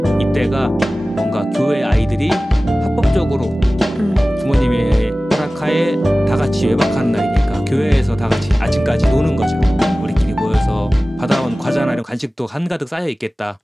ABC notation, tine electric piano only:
X:1
M:4/4
L:1/16
Q:"Swing 16ths" 1/4=80
K:Glyd
V:1 name="Tine electric piano"
[=F,G,_B,DG]3 [F,G,B,DE]6- [F,G,B,DE] z4 [F,G,B,DA]2 | [E,G,B,DG]3 [E,G,B,DF]6- [E,G,B,DF] z4 [E,G,B,DG]2 | [=F,G,_B,DG]3 [F,G,B,DA]6- [F,G,B,DA] z4 [F,G,B,DA]2 | [E,G,B,DG]3 [E,F,G,B,D]6- [E,F,G,B,D] z4 [E,G,B,DE]2 |]